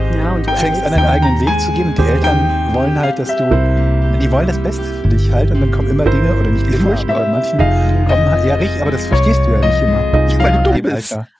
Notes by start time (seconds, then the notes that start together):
Already playing: G#1 G#2 G#3 C4 G4 G#4 C5 D#5
0.21 D#4
0.47 C4 G5
0.72 G4
0.96 D#2 D#4 G5
1.22 G4 A#5
1.47 G#3 G#5
1.74 C4
1.98 D#2 G4 G#4 C5
2.24 D#4 G5
2.49 C4
2.75 G4
3.03 F5
3.26 G4 E5
3.51 C2 C3 E4 G4 A#4 C5
3.77 A#3
4.02 G4
4.27 E4
4.52 G3
4.78 G4
5.04 G1 E4
5.29 G4
5.55 C3 G4
5.81 A#3
6.05 G1 E4 G4 A#4 C5
6.31 E4
6.57 G3
6.82 G4
7.08 E4 E5
7.33 G4
7.58 F1 F2 D#4 F4 G#4 D#5 F5
7.84 G#3
8.09 C4 D#5
8.35 F4
8.60 C4
8.86 G#3
9.11 C2 F4 C#5
9.36 C4
9.62 F2 F4 D#5
9.87 G#3
10.13 C2 C4 D#4 F4 G#4 D#5
10.39 F4 F5
10.64 C4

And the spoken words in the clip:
Ja, und du fängst an, deinen auch- eigenen Weg zu gehen und die Eltern wollen halt, dass du, die wollen das Beste für dich halt und dann kommen immer Dinge, oder nicht immer, Furchtbar. aber bei manchen Ja. kommen halt, ja richtig, aber das verstehst du ja nicht immer. ja, Ja, weil du dumm bist, Alter.